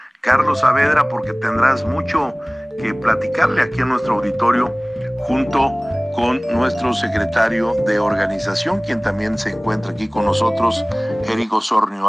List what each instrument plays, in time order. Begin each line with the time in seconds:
0.24 vibraphone C5
0.30 upright bass G2, upright piano C3 F3 B3 E4 G4
0.55 vibraphone E5
0.62 upright bass C3
0.72 upright bass G2
0.81 upright bass F2, upright piano D3 G3 C4 F4 A4
0.86 vibraphone D5
0.93 upright bass B2, vibraphone C5
1.23 upright bass A2
1.28 vibraphone A4
1.45 vibraphone D5
1.54 upright bass G2, upright piano D3 G3 C4 F4 A4
1.85 upright bass F2
2.16 upright bass E2
2.35 muted upright bass stroke
2.46 upright bass D2
2.71 vibraphone A4
2.78 upright bass C2, upright piano D3 G3 C4 F4 A4
3.02 vibraphone C5
3.10 upright bass G1
3.33 vibraphone B4
3.41 upright bass A1, vibraphone A4
3.71 upright bass B1
3.77 vibraphone G4
3.91 muted upright bass stroke
3.95 vibraphone C5
4.02 upright bass C2, upright piano D3 G3 C4 F4 A4
4.34 upright bass G1
4.53 upright piano D3 G3 C4 F4 A4
4.65 upright bass A1
4.96 upright bass B1
5.19 vibraphone D5
5.28 upright bass C2, upright piano D#3 G#3 C#4 F#4 A#4
5.46 upright piano D3 G3 C4 F4 A4
5.51 vibraphone F5
5.59 upright bass D2
5.82 vibraphone E5
5.90 upright bass G2, vibraphone D5
6.21 upright bass E2
6.25 vibraphone A#4
6.43 vibraphone D5
6.53 upright bass F2, upright piano D3 G3 C4 F4 A4
6.75 vibraphone F5
6.84 upright bass G2
7.06 vibraphone E5
7.16 upright bass E2, vibraphone D5
7.47 upright bass D2, vibraphone C5
7.70 vibraphone C5
7.78 upright bass C2, upright piano D3 G3 C4 F4 A4
8.00 vibraphone E5
8.09 upright bass G1
8.31 vibraphone D5
8.40 upright bass A#1
8.70 upright bass A1
9.02 upright bass G1
9.33 upright bass C2
9.52 upright piano E3 D4 G4 A4 A#4
9.64 upright bass A#1
9.95 upright bass D2
10.14 upright piano D3 G3 C4 F4 C5, alto saxophone C4, vibraphone C5
10.27 upright bass G2
10.46 alto saxophone E4, vibraphone E5
10.58 upright bass F2
10.76 alto saxophone D4, vibraphone D5
10.89 upright bass A2, alto saxophone C4, vibraphone C5
11.09 upright piano D3 G3 C4 F4 A4
11.19 upright bass G#2, alto saxophone A3, vibraphone A4
11.40 upright piano D3 G3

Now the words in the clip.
Carlos Saavedra, porque tendrás mucho que platicarle aquí a nuestro auditorio junto con nuestro secretario de organización, quien también se encuentra aquí con nosotros, Eric Osornio.